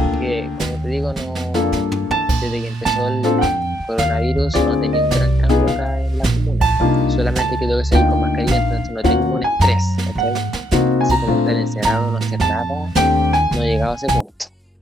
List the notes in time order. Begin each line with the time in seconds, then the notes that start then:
Already playing: A#3 D4 F4 A4 G5
0.04 D2, brush sweep
0.60 D#2, snare, hi-hat pedal
1.16 F2, snare
1.35 snare
1.54 A#3 D4 F4 A4, snare
1.72 G2, snare, hi-hat pedal
1.92 floor tom
2.10 A5, muted upright bass stroke, floor tom
2.29 A#2, brush sweep, kick, snare, crash
2.85 A2 A5, snare, hi-hat pedal
3.23 C4 D4 F4 A4, snare
3.38 F2 F#5 G5, brush sweep, snare
3.79 muted upright bass stroke
3.98 D#2 F5, snare, hi-hat pedal
4.36 kick
4.54 D2 C4 D4 F4 G#4 D5, brush sweep, snare
4.93 D#5
5.11 C2 D5, snare, hi-hat pedal
5.49 B3 D#4 F4 G#4, snare
5.67 C#2 F5, brush sweep, snare
6.23 A#1, snare, hi-hat pedal
6.61 A5, kick, crash
6.80 C2 A#3 D4 D#4 F4, brush sweep
7.35 C#2 A5, snare, hi-hat pedal
7.91 D2 A#3 D4 D#4 F4 G5, brush sweep, snare
8.47 A#1, snare, hi-hat pedal
8.51 F5
8.85 muted upright bass stroke
9.03 D#2 A#3 C#4 F4 F#4 F#5, brush sweep, snare
9.42 G#5, muted upright bass stroke
9.59 F#2 A#5, snare, hi-hat pedal
9.98 snare
10.15 G#2 F#5
10.35 snare
10.53 muted upright bass stroke, snare
10.71 C3 A#3 C4 D#4 F#4, snare, hi-hat pedal
11.01 G#5
11.09 A#5, kick, crash
11.27 A#2 A3 C4 D4 F4, brush sweep
11.82 A2 A#5, snare, hi-hat pedal
12.21 snare
12.40 F2 A5, brush sweep, snare
12.95 D#2 A3 C4 D4 G4 G5, snare, hi-hat pedal
13.33 G#5, snare
13.51 D2, brush sweep, snare
13.89 muted upright bass stroke
14.08 C2 G#5, snare, hi-hat pedal